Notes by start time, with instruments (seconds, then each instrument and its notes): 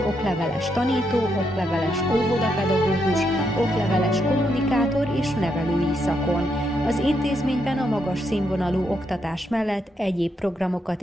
Already playing: double bass section D2, cello section D3, viola section B4, violin section F#5
0.17 violin section A4, viola section A4
0.41 double bass section G1, cello section G2, violin section B4 G5, viola section B4
0.53 viola section C#5, violin section C#5
0.64 violin section B4, viola section B4
0.89 violin section A4, viola section A4
1.27 violin section G4, viola section G4
1.38 violin section F#4 E5, viola section F#4
1.63 violin section E4, viola section E4
1.88 double bass section F#1, cello section F#2, violin section F#4 A5, viola section F#4
2.11 violin section A4, viola section A4
2.36 violin section F#4, viola section F#4
2.49 violin section G4, viola section G4
2.61 violin section A4, viola section A4
2.86 double bass section G1, cello section G2, violin section G4 G5, viola section G4
3.13 violin section E4, viola section E4
3.39 double bass section A1, cello section A2, violin section D4 F#5, viola section D4
3.66 viola section E4, violin section E4
3.91 violin section F#4 D5, viola section F#4
4.20 violin section D4, viola section D4
4.46 violin section C#4 E5, viola section C#4
5.04 double bass section D2, cello section D3, violin section D4 F#5, viola section D4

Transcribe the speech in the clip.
okleveles tanító, okleveles óvodapedagógus, okleveles kommunikátor és nevelői szakon. Az intézményben a magas színvonalú oktatás mellett egyéb programokat